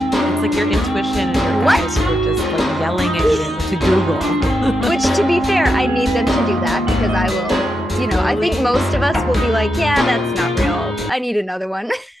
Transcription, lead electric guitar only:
Already playing: C4
0.15 D4
0.57 D4
0.77 C4
1.79 D#4
2.00 F#4
2.40 F4
2.99 D#4
4.21 D4
4.42 C4
4.82 C4
6.38 A#3
9.38 D#4
10.00 F4
10.39 F4
10.62 D#4

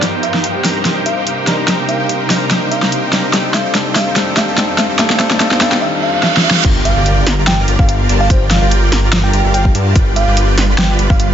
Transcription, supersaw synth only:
0.02 D#4 G4 A#4 C5 G5
0.34 D#4 G4 A#4 C5 G5
0.65 D#4 G4 A#4 C5 A#5
0.85 D#4 G4 A#4 C5 G5
1.17 D#4 G4 A#4 C5 G5
1.47 D#4 G4 A#4 C5 A#5
1.68 D#4 G4 A#4 C5 G5
2.00 D#4 G4 A#4 C5 G5
2.30 D#4 G4 A#4 C5 A#5
2.51 D#4 G4 A#4 C5 G5
2.82 D#4 G4 A#4 C5 G5
3.13 D#4 G4 A#4 C5 A#5
3.33 D#4 G4 A4 C5 G5
3.65 D#4 G4 A4 C5 G5
3.75 D#4 G4 A4 C5 G5
4.07 D#4 G4 A4 C5 G5
4.16 D#4 G4 A4 C5 G5
4.48 D#4 G4 A4 C5 G5
4.58 D#4 G4 A4 C5 G5
4.89 D#4 G4 A4 C5 G5
4.99 D#4 G4 A4 C5 G5
5.20 D#4 G4 A4 C5 G5
5.40 D#4 G4 A4 C5 G5
5.61 D#4 G4 A4 C5 G5
6.64 F4 G4 A#4 D5 G5
6.96 F4 G4 A#4 D5 G5
7.27 F4 G4 A#4 D5 A#5
7.68 F4 G4 A#4 D5 A#5
7.79 F4 G4 A#4 D5 F5
8.09 F4 G4 A#4 D5 A5
8.30 F4 G4 A#4 D5 G5
8.62 F4 G4 A#4 D5 G5
8.92 F4 G4 A#4 D5 A#5
9.34 F4 G4 A#4 D5 A#5
9.45 F4 G4 A#4 D5 F5
9.75 F4 G4 A#4 D5 A5
9.96 F4 G4 B4 D5 G5
10.27 F4 G4 B4 D5 G5
10.58 F4 G4 B4 D5 B5
10.99 F4 G4 B4 D5 B5
11.10 F4 G4 B4 D5 F5

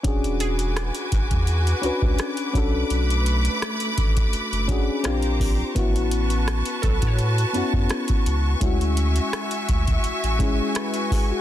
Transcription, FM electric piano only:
0.03 C#4 D4 F#4
0.07 G#4
1.82 C#4 D4 F#4
1.86 B4
2.53 C#4 D4 F#4
2.58 A4
4.68 C#4 D4 F#4
4.72 G#4
5.03 C4 D4 F4
5.08 G4
5.75 B3 C#4 E4 F#4
7.53 B3 C#4 E4
7.57 F#4
8.61 G#3 C#4 E4 F#4
10.39 G#3 C#4 E4 G#4
10.77 B4
11.12 G#4
11.32 F#4

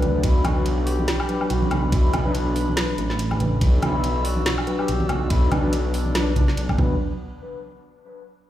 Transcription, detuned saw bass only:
Already playing: D2
0.24 B1
1.50 B1
2.98 A1
3.62 B1
4.88 B1
6.15 B1
6.57 B1
6.78 B1

